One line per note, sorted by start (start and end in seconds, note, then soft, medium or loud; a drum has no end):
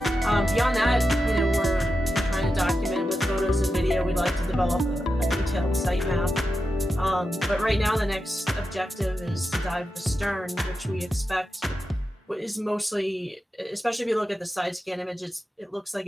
0.00 3.73 E3 medium
0.00 3.74 B3 medium
0.00 3.76 B3 medium
0.00 3.74 D4 medium
0.00 3.74 G4 medium
0.00 3.76 B4 medium
0.00 7.95 D5 medium
0.00 0.07 G5 medium
0.05 0.49 E1 medium
0.05 0.20 E4 loud
0.05 0.34 F#5 loud
0.05 kick loud
0.05 clap loud
0.05 open hi-hat medium
0.05 cabasa medium
0.21 0.31 E5 medium
0.21 open hi-hat soft
0.21 cabasa soft
0.32 0.41 E4 medium
0.32 3.21 E5 loud
0.32 mid tom medium
0.48 0.55 G1 medium
0.48 open hi-hat soft
0.48 cabasa medium
0.58 kick loud
0.58 open hi-hat medium
0.58 cabasa medium
0.74 open hi-hat soft
0.74 cabasa soft
0.85 1.58 B1 medium
0.85 1.10 B3 medium
1.00 open hi-hat soft
1.00 cabasa medium
1.11 1.26 D4 medium
1.11 kick loud
1.11 clap medium
1.11 open hi-hat medium
1.11 cabasa medium
1.28 cabasa soft
1.37 1.51 E4 loud
1.54 1.63 E5 medium
1.54 open hi-hat soft
1.54 cabasa medium
1.64 2.10 E1 loud
1.64 1.73 E4 medium
1.64 kick loud
1.64 open hi-hat medium
1.64 cabasa medium
1.80 clap soft
1.80 mid tom medium
1.80 open hi-hat soft
1.80 cabasa soft
2.06 open hi-hat soft
2.06 cabasa medium
2.17 2.60 E1 medium
2.17 2.42 B3 medium
2.17 kick loud
2.17 clap loud
2.17 open hi-hat medium
2.17 cabasa soft
2.33 open hi-hat soft
2.33 cabasa soft
2.43 2.58 D4 medium
2.43 mid tom medium
2.59 2.65 G1 medium
2.59 open hi-hat soft
2.59 cabasa medium
2.69 2.83 E4 loud
2.69 kick loud
2.69 open hi-hat medium
2.69 cabasa medium
2.85 2.95 E5 medium
2.85 open hi-hat soft
2.85 cabasa soft
2.96 3.10 E4 medium
3.11 open hi-hat soft
3.11 cabasa medium
3.22 kick loud
3.22 clap loud
3.22 open hi-hat medium
3.22 cabasa medium
3.38 3.48 G4 medium
3.38 open hi-hat soft
3.38 cabasa soft
3.48 3.67 B1 loud
3.48 3.63 G4 medium
3.64 open hi-hat soft
3.64 cabasa medium
3.74 4.21 E1 loud
3.74 7.95 E3 medium
3.74 10.08 A3 medium
3.74 3.88 E4 loud
3.74 10.08 A4 medium
3.74 kick loud
3.74 mid tom medium
3.74 cabasa medium
3.83 7.95 B3 medium
3.90 4.00 E5 medium
3.90 cabasa soft
4.01 4.10 E4 medium
4.17 cabasa medium
4.27 4.70 E1 medium
4.27 kick loud
4.27 clap medium
4.27 cabasa medium
4.43 7.95 D4 medium
4.43 cabasa soft
4.53 4.79 B3 medium
4.53 mid tom medium
4.69 4.76 G1 medium
4.69 cabasa medium
4.75 7.95 G4 medium
4.80 4.94 D4 medium
4.80 kick loud
4.80 cabasa medium
4.96 cabasa soft
5.06 5.79 B1 medium
5.06 5.20 E4 loud
5.22 5.32 E5 medium
5.22 cabasa medium
5.32 5.41 E4 medium
5.32 kick medium
5.32 clap loud
5.32 mid tom medium
5.32 cabasa medium
5.48 cabasa soft
5.75 cabasa medium
5.85 6.31 E1 loud
5.85 kick loud
5.85 cabasa medium
6.00 clap soft
6.00 cabasa soft
6.11 mid tom medium
6.28 cabasa medium
6.37 6.81 E1 medium
6.37 kick loud
6.37 clap medium
6.37 cabasa medium
6.54 cabasa soft
6.79 6.86 G1 medium
6.79 cabasa medium
6.90 kick loud
6.90 mid tom medium
6.90 cabasa medium
7.07 cabasa soft
7.33 cabasa medium
7.42 kick loud
7.42 clap loud
7.42 cabasa medium
7.59 cabasa soft
7.69 7.88 B1 medium
7.69 mid tom medium
7.86 cabasa medium
7.95 kick loud
7.95 cabasa medium
8.12 cabasa soft
8.38 cabasa medium
8.48 kick loud
8.48 clap medium
8.48 mid tom medium
8.48 cabasa medium
8.64 cabasa soft
8.91 cabasa medium
9.01 kick loud
9.01 cabasa medium
9.17 cabasa soft
9.28 mid tom medium
9.44 cabasa medium
9.53 kick loud
9.53 clap medium
9.53 cabasa soft
9.70 cabasa soft
9.96 cabasa medium
10.06 kick loud
10.06 mid tom medium
10.06 cabasa medium
10.22 clap soft
10.22 cabasa soft
10.49 cabasa medium
10.59 kick medium
10.59 clap medium
10.59 cabasa medium
10.75 cabasa soft
10.85 mid tom medium
11.01 cabasa medium
11.11 kick loud
11.11 cabasa medium
11.28 cabasa soft
11.54 cabasa medium
11.64 kick medium
11.64 clap medium
11.64 mid tom medium
11.64 cabasa medium
11.80 cabasa soft
11.90 kick medium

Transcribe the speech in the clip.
Um, beyond that, you know, we're we're trying to document with photos and video. We'd like to develop a, a detailed site map um, but right now, the next objective is to dive the stern, which we expect is mostly, especially if you look at the side scan image, it's, it looks like